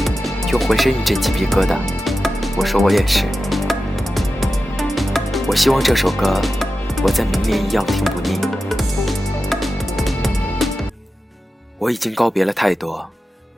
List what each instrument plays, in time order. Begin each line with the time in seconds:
Already playing: string section G3 A#3 A4, synth pluck D4
0.06 detuned saw bass G1, kick, closed hi-hat
0.17 open hi-hat
0.24 snare
0.43 synth pluck F3, closed hi-hat
0.53 open hi-hat
0.61 snare
0.71 closed hi-hat
0.79 synth pluck G3, snare, closed hi-hat
1.07 kick, closed hi-hat
1.15 synth pluck D4, closed hi-hat
1.26 detuned saw bass F1, kick, snare
1.34 closed hi-hat
1.52 kick, closed hi-hat
1.62 open hi-hat
1.70 synth pluck G3
1.88 closed hi-hat
1.99 open hi-hat
2.06 detuned saw bass G2, synth pluck D4, kick, snare
2.17 closed hi-hat
2.24 detuned saw bass D1, snare, closed hi-hat
2.35 open hi-hat
2.43 snare
2.53 closed hi-hat
2.61 synth pluck G3, closed hi-hat
2.79 detuned saw bass G2, synth pluck G3, closed hi-hat
2.90 snare, open hi-hat
2.97 detuned saw bass G1, string section C4, kick, closed hi-hat
3.08 open hi-hat
3.15 synth pluck G3, snare
3.34 closed hi-hat
3.44 open hi-hat
3.52 synth pluck D4, snare
3.62 closed hi-hat
3.70 snare, closed hi-hat
3.98 kick, closed hi-hat
4.06 synth pluck F3, closed hi-hat
4.16 detuned saw bass F1, kick, snare, open hi-hat
4.25 closed hi-hat
4.42 synth pluck G3, kick, closed hi-hat
4.53 open hi-hat
4.79 synth pluck D4, closed hi-hat
4.90 open hi-hat
4.97 detuned saw bass G2, kick, snare
5.08 closed hi-hat
5.15 detuned saw bass G1, snare, closed hi-hat
5.26 open hi-hat
5.33 synth pluck G3, snare
5.44 closed hi-hat
5.52 closed hi-hat
5.70 synth pluck D4, closed hi-hat
5.81 snare, open hi-hat
5.88 detuned saw bass G1, kick, closed hi-hat
5.99 open hi-hat
6.06 snare
6.25 synth pluck F3, closed hi-hat
6.35 open hi-hat
6.43 snare
6.53 closed hi-hat
6.61 synth pluck G3, snare, closed hi-hat
6.90 kick, closed hi-hat
6.97 synth pluck D4, closed hi-hat
7.08 detuned saw bass F1, kick, snare, open hi-hat
7.16 closed hi-hat
7.34 kick, closed hi-hat
7.44 open hi-hat
7.52 synth pluck G3, snare
7.70 closed hi-hat
7.80 open hi-hat
7.88 detuned saw bass G2, synth pluck D4, kick, snare
7.99 closed hi-hat
8.06 detuned saw bass G1, snare, closed hi-hat
8.17 open hi-hat
8.25 detuned saw bass G2, snare
8.35 closed hi-hat
8.43 synth pluck C4, cross-stick, closed hi-hat
8.53 cross-stick
8.61 closed hi-hat
8.71 detuned saw bass F1, cross-stick, open hi-hat
8.79 detuned saw bass G1, string section G3 A#3 A4, kick, closed hi-hat, crash
8.89 open hi-hat
8.98 synth pluck G3
9.08 snare
9.15 closed hi-hat
9.26 open hi-hat
9.34 synth pluck D4
9.44 closed hi-hat
9.52 snare, closed hi-hat
9.62 snare
9.80 kick, closed hi-hat
9.88 synth pluck F3, closed hi-hat
9.98 detuned saw bass F1, kick, open hi-hat
10.07 snare, closed hi-hat
10.24 synth pluck G3, kick, closed hi-hat
10.35 open hi-hat
10.61 synth pluck D4, snare, closed hi-hat
10.71 open hi-hat
10.79 detuned saw bass G2, kick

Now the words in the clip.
就浑身一阵鸡皮疙瘩。我说我也是。我希望这首歌，我在明年一样听不腻。我已经告别了太多，